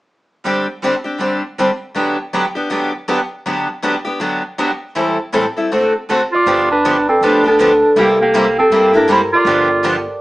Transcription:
0.45 0.66 D3 medium
0.45 0.66 G3 medium
0.45 0.66 C4 medium
0.45 0.66 D4 medium
0.45 0.66 G4 medium
0.83 0.94 D3 medium
0.83 0.94 G3 medium
0.83 0.94 C4 medium
0.83 0.95 D4 medium
0.83 0.94 G4 medium
1.04 1.19 C4 soft
1.04 1.19 D4 soft
1.04 1.19 G4 medium
1.20 1.41 D3 medium
1.20 1.41 G3 medium
1.20 1.41 C4 medium
1.20 1.41 D4 medium
1.20 1.41 G4 medium
1.59 1.69 D3 medium
1.59 1.70 G3 medium
1.59 1.70 C4 medium
1.59 1.70 D4 medium
1.59 1.70 G4 medium
1.95 2.16 D3 medium
1.95 2.16 F#3 medium
1.95 2.16 B3 medium
1.95 2.16 D4 medium
1.95 2.16 G4 medium
2.33 2.44 D3 medium
2.33 2.44 F#3 medium
2.33 2.45 B3 medium
2.33 2.44 D4 medium
2.33 2.45 G4 medium
2.55 2.69 B3 soft
2.55 2.69 D4 soft
2.55 2.70 G4 soft
2.70 2.91 D3 medium
2.70 2.91 F#3 medium
2.70 2.91 B3 medium
2.70 2.91 D4 medium
2.70 2.92 G4 medium
3.08 3.19 D3 medium
3.08 3.19 F#3 medium
3.08 3.20 B3 medium
3.08 3.19 D4 medium
3.08 3.20 G4 medium
3.46 3.67 D3 medium
3.46 3.67 F#3 medium
3.46 3.67 B3 medium
3.46 3.67 D4 medium
3.46 3.67 G4 medium
3.82 3.94 D3 medium
3.82 3.94 F#3 medium
3.82 3.94 B3 medium
3.82 3.95 D4 medium
3.82 3.95 G4 medium
4.05 4.20 B3 soft
4.05 4.20 D4 soft
4.05 4.20 G4 soft
4.20 4.41 D3 soft
4.20 4.42 F#3 medium
4.20 4.42 B3 medium
4.20 4.42 D4 medium
4.20 4.42 G4 medium
4.58 4.70 D3 medium
4.58 4.70 F#3 medium
4.58 4.70 B3 medium
4.58 4.70 D4 medium
4.58 4.70 G4 medium
4.95 5.17 A2 medium
4.95 5.17 E3 medium
4.95 5.17 G3 medium
4.95 5.17 C4 medium
4.95 5.17 E4 medium
4.95 5.17 A4 medium
5.33 5.44 A2 medium
5.33 5.45 E3 medium
5.33 5.45 G3 medium
5.33 5.45 C4 medium
5.33 5.45 E4 medium
5.33 5.45 A4 medium
5.57 5.71 G3 soft
5.57 5.71 C4 soft
5.57 5.71 E4 soft
5.57 5.71 A4 soft
5.72 5.92 D3 medium
5.72 5.92 A3 medium
5.72 5.92 C4 medium
5.72 5.93 F#4 medium
5.72 5.93 A4 medium
6.10 6.21 D3 medium
6.10 6.21 A3 medium
6.10 6.21 C4 medium
6.10 6.21 F#4 medium
6.10 6.21 A4 medium
6.32 6.67 F4 medium
6.32 8.19 D5 medium
6.46 7.07 G1 medium
6.46 6.67 D3 medium
6.46 6.68 F3 medium
6.46 6.68 B3 medium
6.46 6.68 D4 medium
6.46 6.68 G4 medium
6.71 7.05 D4 medium
6.71 7.23 B4 medium
6.85 6.96 D3 medium
6.85 6.96 F3 medium
6.85 6.96 B3 medium
6.85 6.96 D4 medium
6.85 6.96 G4 medium
7.09 7.22 C4 medium
7.09 7.47 A4 medium
7.21 7.81 D2 medium
7.21 7.43 D3 medium
7.21 7.43 F3 medium
7.21 7.43 B3 medium
7.21 7.43 D4 medium
7.21 7.43 G4 medium
7.21 9.03 B4 medium
7.25 7.45 D4 medium
7.44 7.59 B3 soft
7.44 7.59 D4 soft
7.44 7.95 D4 medium
7.44 7.58 G4 soft
7.44 8.59 A4 medium
7.60 7.71 D3 medium
7.60 7.71 F3 medium
7.60 7.71 B3 medium
7.60 7.71 D4 medium
7.60 7.71 G4 medium
7.96 8.56 C2 medium
7.96 8.17 C3 medium
7.96 8.17 G3 medium
7.96 8.17 A#3 medium
7.96 8.09 A#3 medium
7.96 8.17 E4 medium
7.96 8.17 G4 medium
7.96 8.05 G4 medium
8.21 8.55 A#3 medium
8.21 10.20 G4 medium
8.34 8.45 C3 medium
8.34 8.45 G3 medium
8.34 8.45 A#3 medium
8.34 8.45 E4 medium
8.34 8.46 G4 medium
8.58 8.93 C4 medium
8.58 9.03 A4 medium
8.70 9.31 G2 medium
8.70 8.93 C3 medium
8.70 8.92 G3 medium
8.70 8.93 A#3 medium
8.70 8.92 E4 medium
8.70 8.92 G4 medium
8.93 9.07 A#3 soft
8.93 9.09 D4 medium
8.93 9.07 E4 soft
8.93 9.08 G4 medium
8.93 10.20 A#4 medium
9.08 9.19 C3 medium
9.08 9.20 G3 medium
9.08 9.20 A#3 medium
9.08 9.20 E4 medium
9.08 9.21 E4 medium
9.08 9.20 G4 medium
9.08 9.17 C5 medium
9.33 10.03 F4 medium
9.33 10.20 D5 medium
9.45 10.06 G1 medium
9.45 9.67 D3 medium
9.45 9.68 F3 medium
9.45 9.68 B3 medium
9.45 9.68 D4 medium
9.45 9.68 G4 medium
9.84 9.95 D3 medium
9.84 9.95 F3 medium
9.84 9.95 B3 medium
9.84 9.95 D4 medium
9.84 9.96 G4 medium

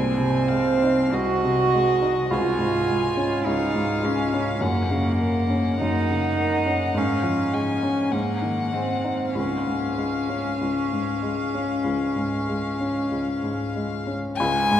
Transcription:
0.00 1.12 C2 medium
0.00 1.14 C4 medium
0.00 0.50 G#5 medium
0.18 0.70 C3 soft
0.49 1.02 G#3 soft
0.49 1.15 F5 medium
0.83 1.33 D#4 soft
1.12 2.28 C2 soft
1.12 2.33 F#4 medium
1.12 2.34 D#5 medium
1.44 1.91 C3 soft
1.74 2.20 G#3 soft
2.02 2.31 D#4 soft
2.31 3.45 C#2 medium
2.31 3.47 F4 medium
2.31 3.46 G#5 medium
2.59 3.06 G#2 soft
2.89 3.35 G#3 soft
3.17 3.64 C#4 soft
3.46 4.58 C#2 soft
3.46 4.06 D#4 medium
3.46 4.63 F5 medium
3.75 4.21 G#2 soft
4.03 4.49 G#3 soft
4.03 4.63 C#4 medium
4.33 4.62 C#4 soft
4.61 5.80 F#2 medium
4.61 5.80 A#3 medium
4.61 5.20 F#5 medium
4.90 5.39 C#3 soft
5.19 5.69 A#3 soft
5.19 6.99 F#5 medium
5.50 5.99 C#4 soft
5.81 6.93 F#2 soft
5.81 6.99 D#4 medium
6.10 6.56 C#3 soft
6.39 6.85 A#3 soft
6.66 6.96 C#4 soft
6.94 8.08 G#2 medium
6.94 8.13 C#4 medium
6.94 7.55 F5 medium
7.23 7.71 F3 soft
7.53 8.01 G#3 soft
7.53 8.13 G#5 soft
7.83 8.13 C#4 soft
8.12 9.32 G#2 soft
8.12 8.75 A#3 medium
8.12 9.36 F#5 soft
8.42 8.92 D#3 soft
8.73 9.24 G#3 soft
8.73 9.36 C4 medium
9.04 9.36 D#4 soft
9.35 10.60 C#2 soft
9.35 13.69 C#4 medium
9.35 14.12 F5 soft
9.67 10.18 G#2 soft
9.98 10.49 G#3 soft
10.29 10.80 C#4 soft
10.61 11.83 C#2 soft
10.92 11.42 G#2 soft
11.22 11.72 G#3 soft
11.54 12.03 C#4 soft
11.84 13.10 C#2 soft
12.16 12.66 G#2 soft
12.49 12.98 G#3 soft
12.80 13.29 C#4 soft
13.12 14.35 C#2 soft
13.43 13.94 G#2 soft
13.76 14.26 G#3 soft
14.07 14.38 C#4 soft
14.37 14.80 C#2 medium
14.37 14.80 G#3 medium
14.37 14.80 G#5 loud
14.71 14.80 G#2 medium

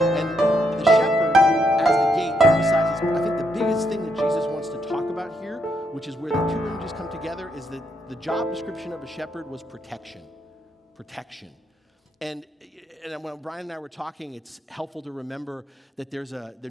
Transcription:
0.00 2.41 A1 medium
0.00 0.71 E3 medium
0.00 0.40 C5 loud
0.39 1.19 A3 medium
0.39 0.88 D5 loud
0.87 1.68 A4 medium
0.87 1.36 E5 loud
1.35 2.22 E4 medium
1.35 1.87 G5 loud
1.86 2.44 A4 medium
1.86 2.42 F5 loud
2.41 6.30 A1 medium
2.41 4.21 E5 loud
3.02 3.97 F3 medium
3.60 4.62 A3 medium
4.18 5.33 A4 medium
4.18 6.32 D5 medium
4.90 6.08 F4 medium
5.63 6.29 A4 medium
6.31 10.05 A1 medium
6.31 10.05 E2 medium
6.31 8.28 A4 medium
8.28 12.00 E4 medium
8.28 12.01 A4 soft
8.28 12.03 C5 medium

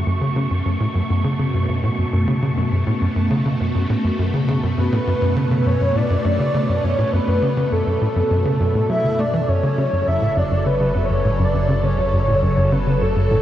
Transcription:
0.00 9.44 F#2 medium
0.00 9.49 C#6 medium
0.06 0.21 F#2 loud
0.06 9.44 B2 medium
0.06 9.47 A3 medium
0.21 0.35 C#3 medium
0.36 0.47 C#3 loud
0.51 0.62 F#2 medium
0.66 0.77 F#2 medium
0.80 0.87 A2 loud
0.95 1.02 F#2 loud
1.10 1.24 F#2 medium
1.24 1.39 C#3 loud
1.39 1.50 C#3 loud
1.54 1.65 F#2 medium
1.69 1.80 F#2 medium
1.83 1.90 A2 medium
1.98 2.05 F#2 medium
2.13 2.27 F#2 loud
2.28 2.42 C#3 loud
2.42 2.53 C#3 loud
2.57 2.68 F#2 medium
2.72 2.83 F#2 medium
2.87 2.93 A2 loud
3.01 3.08 F#2 loud
3.16 3.30 F#2 medium
3.31 3.45 C#3 loud
3.46 3.57 C#3 medium
3.60 3.71 F#2 medium
3.75 3.86 F#2 medium
3.90 3.96 A2 loud
4.04 4.11 F#2 medium
4.19 4.33 F#2 medium
4.34 4.48 C#3 medium
4.48 4.59 C#3 loud
4.63 4.74 F#2 medium
4.78 4.89 F#2 medium
4.78 5.68 B4 loud
4.92 4.99 A2 loud
5.07 5.14 F#2 loud
5.22 5.36 F#2 loud
5.36 5.51 C#3 medium
5.51 5.62 C#3 medium
5.66 5.77 F#2 medium
5.66 5.98 C#5 loud
5.81 5.92 F#2 medium
5.95 6.02 A2 loud
5.95 6.85 D5 loud
6.10 6.17 F#2 loud
6.25 6.39 F#2 loud
6.39 6.53 C#3 medium
6.54 6.65 C#3 loud
6.69 6.80 F#2 medium
6.84 6.95 F#2 medium
6.84 7.12 C#5 loud
6.98 7.05 A2 loud
7.13 7.20 F#2 loud
7.13 7.74 B4 medium
7.28 7.42 F#2 loud
7.42 7.56 C#3 loud
7.57 7.68 C#3 loud
7.72 7.83 F#2 medium
7.72 8.89 A4 medium
7.87 7.98 F#2 medium
8.01 8.08 A2 loud
8.16 8.23 F#2 medium
8.31 8.45 F#2 loud
8.45 8.59 C#3 loud
8.60 8.74 F#2 loud
8.75 8.86 A2 medium
8.89 9.01 F#3 medium
8.89 9.21 E5 loud
9.04 9.11 C#3 medium
9.19 9.26 A3 loud
9.19 9.50 D5 loud
9.34 9.40 E3 loud
9.48 13.42 F#1 medium
9.48 9.62 F#2 loud
9.48 13.42 C#3 medium
9.48 13.42 F#3 medium
9.48 13.42 A4 medium
9.48 10.09 C#5 loud
9.63 9.77 C#3 loud
9.78 9.89 C#3 loud
9.93 10.04 F#2 medium
10.07 10.18 F#2 medium
10.07 10.37 E5 loud
10.22 10.28 A2 medium
10.37 10.43 F#2 loud
10.37 10.68 D5 loud
10.51 10.65 F#2 medium
10.66 10.80 C#3 loud
10.66 11.07 B4 medium
10.81 10.92 C#3 loud
10.95 11.06 F#2 medium
11.05 11.46 C#5 loud
11.10 11.21 F#2 medium
11.25 11.31 A2 loud
11.39 11.46 F#2 medium
11.45 11.84 D5 loud
11.54 11.68 F#2 loud
11.69 11.83 C#3 loud
11.83 11.94 C#3 loud
11.83 12.74 C#5 loud
11.98 12.09 F#2 medium
12.13 12.24 F#2 medium
12.28 12.34 A2 loud
12.42 12.49 F#2 loud
12.57 12.71 F#2 medium
12.72 12.86 C#3 loud
12.72 13.02 B4 medium
12.87 12.98 C#3 medium
13.01 13.12 F#2 medium
13.01 13.42 A4 medium
13.16 13.27 F#2 medium
13.31 13.37 A2 loud

